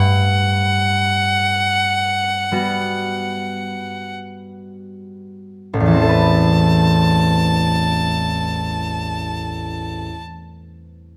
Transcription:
Already playing: G2 F#5
2.52 G3 B3 F#4
5.73 A1
5.80 E2
5.87 E3 A5
5.94 C4
6.02 A4
6.09 B4

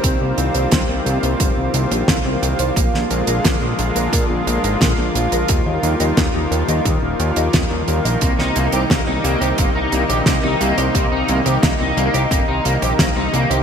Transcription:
Already playing: D#3 G3 A#3 C4
0.04 C2 C4 F4, kick, closed hi-hat
0.21 C2 C4
0.38 C2 C4, closed hi-hat
0.55 C2 C5, closed hi-hat
0.71 C2 C4, kick, snare, closed hi-hat
0.89 C2 C4
1.06 C2 G4, closed hi-hat
1.23 C2 C5, closed hi-hat
1.40 G1 C4, kick, closed hi-hat
1.57 C2 C4
1.74 C2 C4, closed hi-hat
1.91 A#1 C5, closed hi-hat
2.08 C2 C4, kick, snare, closed hi-hat
2.25 C2 C4
2.42 C2 G4, closed hi-hat
2.59 C2 C5, closed hi-hat
2.76 A#1 D3 F3 G#3 A#3, kick, closed hi-hat
2.93 A#1 A#3, snare
3.10 A#1 A#3, closed hi-hat
3.27 A#1 A#4, closed hi-hat
3.44 A#1 A#3, kick, snare, closed hi-hat
3.61 A#1 A#3
3.79 A#1 F4, closed hi-hat
3.96 A#1 A#4, closed hi-hat
4.13 A#2 A#3, kick, closed hi-hat
4.30 A#1 A#3
4.47 A#1 A#3, closed hi-hat
4.64 G#1 A#4, closed hi-hat
4.81 A#1 A#3, kick, snare, closed hi-hat
4.98 A#1 A#3
5.15 A#1 F4, closed hi-hat
5.32 A#1 A#4, closed hi-hat
5.48 D#2 D#3 G3 D#4, kick, closed hi-hat
5.66 D#2 D#4
5.83 D#2 D#4, closed hi-hat
6.00 D#2 D#5, closed hi-hat
6.17 D#2 D#4, kick, snare, closed hi-hat
6.34 D#2 D#4
6.51 D#2 A#4, closed hi-hat
6.68 D#2 D#5, closed hi-hat
6.85 D#2 D#4, kick, closed hi-hat
7.02 D#1 D#4
7.19 D#2 D#4, closed hi-hat
7.36 D#2 D#5, closed hi-hat
7.53 D#2 D#4, kick, snare, closed hi-hat
7.71 D#2 D#4
7.88 D#2 A#4, closed hi-hat
8.05 A#1 D#5, closed hi-hat
8.21 C2 C3 A#3 C4 D#4, kick, closed hi-hat
8.39 C2 C4 D#4, snare
8.56 C2 A#3 C4, closed hi-hat
8.72 C2 G4 C5, closed hi-hat
8.90 C2 A#3 C4, kick, snare, closed hi-hat
9.07 C2 C4 D#4
9.24 C2 A#3 G4, closed hi-hat
9.41 C2 G4 C5, closed hi-hat
9.58 G1 A#3 C4, kick, closed hi-hat
9.75 C2 C4 D#4
9.92 C2 A#3 C4, closed hi-hat
10.09 A#1 G4 C5, closed hi-hat
10.26 C2 A#3 C4, kick, snare, closed hi-hat
10.43 C2 C4 D#4
10.60 C2 A#3 G4, closed hi-hat
10.78 C2 G4 C5, closed hi-hat
10.94 C2 A#3 C4, kick, closed hi-hat
11.12 C2 C4 D#4
11.28 C2 A#3 C4, closed hi-hat
11.46 C2 G4 C5, closed hi-hat
11.63 C2 A#3 C4, kick, snare, closed hi-hat
11.80 C2 C4 D#4
11.97 C2 A#3 G4, closed hi-hat
12.14 C2 G4 C5, closed hi-hat
12.31 G1 A#3 C4, kick, closed hi-hat
12.48 C2 C4 D#4
12.65 C2 A#3 C4, closed hi-hat
12.82 A#1 G4 C5, closed hi-hat
12.99 C2 A#3 C4, kick, snare, closed hi-hat
13.16 C2 C4 D#4
13.33 C2 A#3 G4, closed hi-hat
13.50 C2 G4 C5, closed hi-hat

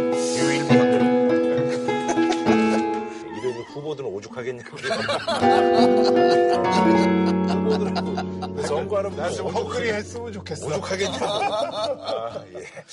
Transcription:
Already playing: C#3 B3 E4 G#4
0.12 G#4
0.41 E4
0.69 C#3 B3 E4 G#4
1.00 B3
1.29 E4
1.57 C#3
1.88 G#4
2.16 E4
2.46 F#2 A3 E4 G#4
5.41 G2 B3 F4 G4
5.78 B3
6.16 F4
6.55 F#2
6.64 F#3
6.75 A3
6.85 E4
6.95 G#4

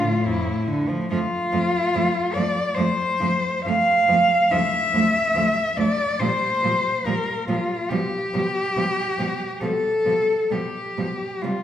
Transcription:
Already playing: A2 A3 F4
0.05 A2
0.26 F2 E4
0.46 A2
0.67 D3
0.89 F3
1.10 F2 F3 A3 F4
1.53 F2 F3 A3
1.94 F2 F3 A3
2.34 F2 F3 D5
2.38 A3
2.75 F2 F3 A3 C5
3.20 F2 F3 A3
3.65 F2 F3 A3 F5
4.08 F2 F3 A3
4.51 D2 F3 E5
4.55 A3
4.94 D2 F3 A3
5.35 D2 F3 A3
5.77 D2 F3 A3 D5
6.19 A#2 F3 G3 C5
6.63 A#2 F3 G3
7.06 A#2 F3 G3 A#4
7.48 A#2 F3 G3 F4
7.90 B2 F3 G3 G4
8.34 B2 F3 G3
8.77 B2 F3 G3
9.19 B2 F3 G3
9.61 B2 F3 G3 A4
10.05 B2 F3 G3
10.50 B2 F3 G3 G4
10.97 B2 F3 G3
11.42 C3 G3 F4

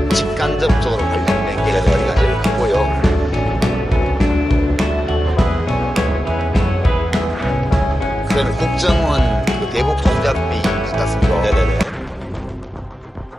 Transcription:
Already playing: F#3 A3 D4 A4
0.09 G1 A3 D4 E4 F#4 A4 E5, finger snap, snare, ride
0.39 G#1 A3 D4 F#4 A4 D5, ride
0.68 A1 E3 C#4 E4 G4 A4 B4 C#5, kick, snare, ride
0.98 E2 C#4 E4 G4 A4 C#5, ride
1.27 G1 B3 C#4 E4 G4 A4 C#5, finger snap, snare, ride
1.56 A1 C#4 E4 G4 A4 B4 C#5, ride
1.72 ride
1.86 B1 B3 C#4 E4 G4 A4 C#5 E5, kick, snare, ride
2.16 A1 B3 C#4 E4 G4 A4 B4 C#5, kick, ride
2.44 C#4 E4 G4 A4 C#5, finger snap, snare, ride
2.60 snare, ride
2.73 C#2 C#4 E4 G4 A4 C#5, ride
3.02 D2 F#3 A3 D4 F#4 A4 D5, kick, snare, ride
3.32 A1 A3 C#4 D4 F#4 A4 D5, ride
3.61 B1 A3 B3 D4 F#4 A4 D5, finger snap, snare, ride
3.91 C#2 A3 C#4 D4 F#4 A4 B4, kick, ride
4.06 ride
4.19 D2 A3 D4 F#4 A4 D5, kick, snare, ride
4.48 C#2 A3 D4 F#4 A4 B4, kick, ride
4.78 D2 A3 D4 E4 F#4 A4 D5, finger snap, snare, ride
5.07 D#2 A3 D4 F#4 A4 D5, ride
5.37 E2 E3 G#3 B3 E4 G#4 B4 E5, kick, snare, ride
5.67 B1 B3 C#4 E4 F#4 G#4 A4 B4 C#5 D5, ride
5.96 D2 B3 E4 F#4 G#4 A4 B4 C#5, finger snap, snare, ride
6.25 E2 B3 C#4 E4 G#4 B4 E5, ride
6.41 ride
6.54 F#2 B3 E4 F#4 G#4 A4 B4 C#5 E5, kick, snare, ride
6.84 E2 B3 E4 G#4 B4 E5, kick, ride
7.13 B3 E4 G#4 B4 E5, finger snap, snare, ride
7.29 snare
7.41 C2 B3 C#4 E4 G#4 B4 E5, ride
7.71 C#2 C#4 E4 G#4 C#5 E5, kick, snare, ride
8.01 G#1 C#4 E4 G#4 C#5 F#5, ride
8.29 A1 B3 C#4 E4 G#4 C#5 E5, finger snap, snare, ride
8.59 B1 C#4 E4 G#4 C#5 E5, ride
8.74 ride
8.87 C#2 C#4 E4 G#4 C#5 F#5, kick, snare, ride
9.17 B1 C#4 E4 G#4 C#5 F#5, kick, ride
9.47 F#4 G#5 E6, finger snap, snare, ride
9.62 E5 C#6, snare, ride
9.75 C#2 G#4 B5, ride
9.91 B4 G#5
10.05 A1 A3 E4 G4 A4 B4 C#5 E5, kick, snare, ride
10.34 E2 C#4 E4 G4 A4 C#5 F#5, ride
10.64 G1 B3 E4 G4 A4 C#5 F#5, finger snap, snare, ride
10.92 A1 C#4 E4 G4 A4 B4 C#5 G5, ride
11.07 ride
11.22 B1 B3 C#4 E4 G4 A4 C#5 G5, kick, snare, ride
11.50 A1 B3 E4 G4 A4 C#5 E5, kick, ride
11.79 E4 G4

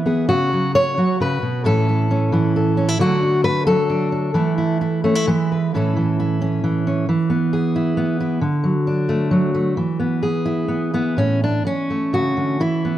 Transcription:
Already playing: E3 E4
0.06 B3 G#4
0.29 C#3 F#4
0.53 F#3
0.75 C#5
0.97 F#3 F#4
1.20 C#3 B4
1.42 B2
1.64 A2 E3 C#4 E4 A4
1.89 E4
2.11 C#4
2.32 E3 E4
2.56 A4
2.77 C#4
2.88 E4
2.99 D3 F#3 A3 D4 F#4
3.23 D4
3.44 B4
3.67 F#3 A4
3.90 D4
4.12 D4
4.34 E3 A3 E4
4.58 E4
4.81 E4
5.04 A3 C#4
5.15 E4
5.27 E3 G#3 E4
5.52 B4
5.74 A2 E3 C#4 E4 A4
5.97 E3
6.20 E4
6.42 C#4
6.64 E3
6.87 C#4
7.09 E3
7.30 B3
7.53 G#4
7.76 E4
7.97 B3
8.20 E4
8.41 D3
8.64 F#3
8.87 D4
9.09 A3
9.31 F#3
9.54 A3
9.77 E3
9.99 B3
10.23 G#4
10.45 E4
10.68 B3
10.94 B3 E4
11.17 A2 C#4
11.44 D4
11.65 C#4, muted steel-string acoustic guitar stroke
11.90 A3
12.13 C#3 F#4
12.37 D3
12.60 E3 E4
12.85 B3

